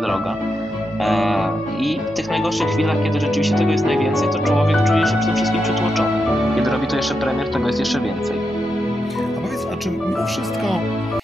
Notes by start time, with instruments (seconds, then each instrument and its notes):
0.07 double bass section A1, cello section A2, grand piano A2 E5 E6, viola section A3 C#4, violin section E4 E5
0.40 viola section A3 C#4, grand piano C#4, violin section E4
0.71 double bass section A1, cello section A2, viola section A3 C#4, violin section E4, grand piano C#5
1.02 viola section A3 C#4, violin section E4 D5, grand piano E4 D5 D6
1.34 double bass section A1, cello section A2, grand piano E3 C#5 C#6, viola section A3 C#4, violin section E4 C#5
1.66 viola section A3 C#4, grand piano C#4, violin section E4
1.97 double bass section A1, cello section A2, viola section A3 C#4, violin section E4, grand piano C#5
2.27 viola section A3 C#4, violin section E4 A4, grand piano E4 A4 A5
2.58 double bass section G#1, cello section G#2, grand piano G#2 B4 B5, viola section B3 D4, violin section E4 B4
2.91 viola section B3 D4, grand piano D4, violin section E4
3.22 double bass section G#1, cello section G#2, viola section B3 D4, violin section E4, grand piano B4
3.52 viola section B3 D4, grand piano E4 F#4 F#5, violin section E4 F#4
3.83 double bass section G#1, cello section G#2, grand piano G#2 G#4 G#5, viola section B3 D4, violin section E4 G#4
4.13 viola section B3 D4, grand piano D4 C#5 C#6, violin section E4 C#5
4.43 double bass section G#1, cello section G#2, viola section B3 D4, violin section E4 D5, grand piano B4 D5 D6
4.72 viola section B3 D4, violin section E4 F#5, grand piano E4 F#5 F#6
4.89 violin section E5, grand piano E5 E6
5.03 double bass section A1, cello section A2, grand piano A2 F#5 F#6, viola section A3 C#4, violin section E4 F#5
5.34 grand piano C#4
5.65 grand piano A4
5.94 grand piano E4 E5 E6, violin section E5
6.25 cello section D2, grand piano D2 D5 D6, double bass section D2, viola section A3 C#4, violin section F#4 D5
6.58 grand piano C#4
6.89 viola section A3 C#4, violin section F#4 C#5, grand piano A4 C#5 C#6
7.22 grand piano F#4
7.53 double bass section E1, grand piano E2 B4 B5, cello section E2, viola section G#3 B3, violin section E4 B4
7.88 grand piano B3
8.18 grand piano G#4
8.51 grand piano E4
8.85 grand piano B2
9.15 grand piano B3 B4 B5, violin section B4
9.49 grand piano G#4 C#5 C#6, violin section C#5
9.83 grand piano E4
9.99 violin section D5, grand piano D5 D6
10.14 double bass section A1, cello section A2, grand piano A2 E5 E6, viola section A3 C#4, violin section E4 E5
10.48 viola section B3, grand piano C#4
10.78 viola section A3 C#4, grand piano A4
11.11 viola section B3, grand piano E4 D5 D6, violin section D5